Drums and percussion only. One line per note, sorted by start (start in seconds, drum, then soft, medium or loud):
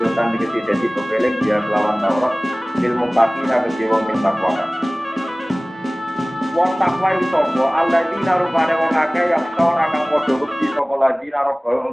0.06 concert bass drum medium
0.06 snare loud
0.39 snare medium
0.62 snare soft
0.74 concert bass drum soft
0.74 snare medium
0.96 snare medium
1.07 snare soft
1.19 snare medium
1.41 concert bass drum medium
1.41 snare medium
1.76 snare medium
1.98 snare soft
2.09 snare medium
2.44 snare medium
2.66 snare soft
2.78 concert bass drum medium
2.78 snare loud
3.12 snare medium
3.35 snare soft
3.46 snare medium
3.69 snare medium
3.80 snare soft
3.92 snare medium
4.14 concert bass drum medium
4.14 snare medium
4.48 snare medium
4.71 snare soft
4.82 snare medium
5.16 snare medium
5.39 snare soft
5.50 concert bass drum medium
5.50 snare loud
5.84 snare medium
6.07 snare soft
6.18 concert bass drum soft
6.18 snare medium
6.41 snare medium
6.53 snare soft
6.65 snare medium
6.76 snare soft
6.87 concert bass drum medium
6.87 snare loud
7.21 snare medium
7.43 snare soft
7.55 snare medium
7.89 snare medium
8.12 snare soft
8.23 concert bass drum medium
8.23 snare medium
8.57 snare medium
8.80 snare soft
8.91 snare medium
9.14 snare medium
9.25 snare soft
9.37 snare medium
9.59 concert bass drum medium
9.59 snare loud
9.94 snare medium
10.16 snare soft
10.27 snare medium
10.62 snare medium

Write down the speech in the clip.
kan dikesi dadi pepeling dia kelawan Taurat lil muttaqina kedhe wong sing takwa kabeh wong takwa iki sapa alladzina rupane wong akeh yaksona kang padha wedi sapa ladina robbahum